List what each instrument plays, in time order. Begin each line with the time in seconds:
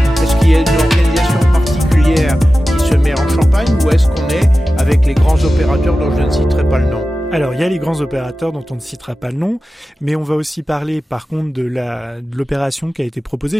Already playing: analog polysynth A3 E4 A4, analog synth pad C#5 E5 A5 E6
0.04 detuned saw bass A1, synth pluck A5 A6, mid tom, cabasa
0.16 detuned saw bass A1, analog polysynth A3 E4 A4, synth pluck C#4 C#5, open hi-hat, ride
0.29 detuned saw bass A1, synth pluck C#4 C#5, open hi-hat, cabasa
0.41 synth pluck A5 A6, kick, ride, cabasa
0.54 synth pluck C#4 C#5, cabasa
0.66 detuned saw bass G1, analog polysynth A3 E4 A4, synth pluck A4 A5, synth bell E5, open hi-hat, mid tom, ride
0.79 detuned saw bass A1, synth pluck A4 A5, clap, cabasa
0.91 synth pluck C#5 C#6, kick, clap, ride, cabasa
1.04 analog polysynth A3 E4 A4, synth pluck C#4 C#5, cabasa
1.16 detuned saw bass A1, analog polysynth F4, synth pluck A4 A5, synth bell F5, open hi-hat, ride
1.29 detuned saw bass A2, synth pluck C#4 C#5, mid tom, cabasa
1.42 analog synth pad F3 A3 C5 D5, synth pluck C4, ambient pad D4, analog polysynth F4, kick, mid tom, impact, cabasa
1.54 synth pluck C4, cabasa
1.67 detuned saw bass D2, synth pluck D5, open hi-hat
1.72 ambient pad G4
1.79 detuned saw bass D2, synth pluck C4, cabasa
1.92 synth pluck C4, analog polysynth F4, ambient pad E5, kick, cabasa
2.04 detuned saw bass D2, synth pluck D5, cabasa
2.17 detuned saw bass D2, synth pluck C4, open hi-hat, mid tom
2.29 detuned saw bass D2, synth pluck C4, cabasa
2.41 synth pluck D5, kick, cabasa
2.54 synth pluck C4, cabasa
2.62 ambient pad C5
2.67 detuned saw bass D2, synth pluck C4, analog polysynth E4, open hi-hat
2.79 detuned saw bass D2, synth pluck D5, cabasa
2.91 synth pluck C4, kick, mid tom, cabasa
3.04 synth pluck C4, cabasa
3.17 detuned saw bass D2, analog polysynth E4, synth pluck D5, open hi-hat
3.29 detuned saw bass D2, synth pluck C4, cabasa
3.42 synth pluck C4, kick, cabasa
3.54 synth pluck D5, cabasa
3.67 detuned saw bass D2, synth pluck C4, open hi-hat, mid tom
3.79 detuned saw bass D2, synth pluck C4, cabasa
3.91 synth pluck D5, kick, cabasa
4.04 detuned saw bass D2, synth pluck C4, cabasa
4.17 detuned saw bass D2, synth pluck C4, open hi-hat
4.29 detuned saw bass D2, synth pluck D5, open hi-hat, cabasa
4.42 synth pluck C4, kick, mid tom, cabasa
4.54 synth pluck C4, cabasa
4.67 detuned saw bass D2, synth pluck D5, open hi-hat
4.79 detuned saw bass D2, synth pluck C4, cabasa
4.92 synth pluck C4, kick, cabasa
5.04 synth pluck D5, cabasa
5.16 detuned saw bass D2, analog synth pad A3 F4 C5 D5, synth pluck C4, ambient pad D4, analog polysynth F4, kick, crash, impact
5.24 ambient pad G4
5.29 cabasa
5.57 ambient pad C5
5.64 ambient pad E5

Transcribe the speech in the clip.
Est-ce qu'il y a une organisation particulière qui se met en Champagne ou est-ce qu'on est avec les grands opérateurs dont je ne citerai pas le nom? Alors, il y a les grands opérateurs dont on ne citera pas le nom, mais on va aussi parler par contre de de l'opération qui a été proposée.